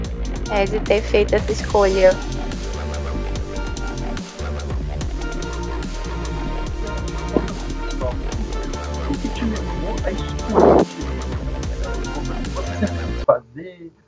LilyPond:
<<
  \new Staff \with { instrumentName = "Brass ensemble" } { \time 4/4 \key g \minor \tempo 4 = 145 r4 <c' f' bes'>16 r2 r8. | r8 <d' g' bes'>16 r16 <d' g' bes'>16 r2 r8. | r8 <d' g' bes'>16 r16 <d' g' bes'>16 r2 r8. | r8 <ees' f' bes'>16 r16 <ees' f' bes'>16 r2 r8. |
r8 <ees' f' bes'>16 r2 <ees' f' bes'>16 r4 | r8 <d' f' a'>16 r16 <d' f' a'>16 r2 r8. | r8 <d' f' a'>16 r16 <d' f' a'>16 r2 r8. | r8 <c' f' bes'>16 r16 <c' f' bes'>16 r2 r8. | }
  \new Staff \with { instrumentName = "String section" } { \time 4/4 \key g \minor <f bes c'>1 | <g bes d'>1~ | <g bes d'>1 | <ees ees' f' bes'>1~ |
<ees ees' f' bes'>1 | <f c' d' a'>1~ | <f c' d' a'>1 | <bes f'>1 | }
  \new Staff \with { instrumentName = "Wobble bass" } { \clef bass \time 4/4 \key g \minor r4 f,,4 r2 | r4 f,,4 r8 d,4 r8 | r4 f,,4 r8 d,4 r8 | r4 bes,,4 r8 bes,,4 r8 |
r4 bes,,4 f,,8 r4. | r4 d,4 r8 c,4 r8 | r4 d,4 r8 c,4 r8 | r4 f,,4 r8 f,4 r8 | }
  \new Staff \with { instrumentName = "Wobble bass" } { \clef bass \time 4/4 \key g \minor bes,,8 f,,8 r4 bes,,4 bes,,8 c,8 | g,,4 r4 g,,8 r4 g,,8~ | g,,8 f,,8 r2 r8 d,8 | ees,,4 r4 ees,,8 r4 ees,,8~ |
ees,,8 bes,,8 r4. ees,,4. | f,,4 r4 f,,8 r4 f,,8~ | f,,8 d,8 r2 r8 c,8 | bes,,4 r4 bes,,8 r4 bes,,8 | }
  \new DrumStaff \with { instrumentName = "Drums" } \drummode { \time 4/4 <hh bd>8 hh16 <hh bd>16 hh16 hh16 hh8 <hh sn>16 hh16 hh8 hh16 <bd sn>16 <bd sn>16 sn16 | <cymc hh bd cymr>8 hh16 hh16 <hh cymr>16 hh16 hh8 <hh cymr sn>16 hh16 hh8 <hh cymr>4 | <hh bd cymr>8 hh16 <hh bd>16 <hh cymr>16 hh16 hh8 <hh cymr sn>16 hh16 hh8 <hh cymr>16 bd8. | <hh bd cymr>8 hh16 hh16 <hh cymr>16 hh16 hh8 <hh cymr sn>16 hh16 hh8 <hh cymr>4 |
<hh bd cymr>8 hh16 <hh bd>16 <hh cymr>16 hh16 hh8 <hh cymr sn>16 hh16 hh8 <hh cymr>16 bd16 bd8 | <hh bd cymr>8 hh16 hh16 <hh cymr>16 hh16 hh8 <hh cymr sn>16 hh16 hh8 <hh cymr>4 | <hh bd cymr>8 hh16 <hh bd>16 <hh cymr>16 hh16 hh8 <hh cymr sn>16 hh16 hh8 <hh cymr>16 bd8. | <hh bd cymr>8 hh16 hh16 <hh cymr>16 hh16 hh8 <hh cymr sn>16 hh16 hh8 <hh cymr>4 | }
>>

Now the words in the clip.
é, de ter feito essa escolha. Assim, conta pro pessoal, primeiro, o que, que te levou a escolher direito, né? Contando um pouco assim, você sempre quis fazer,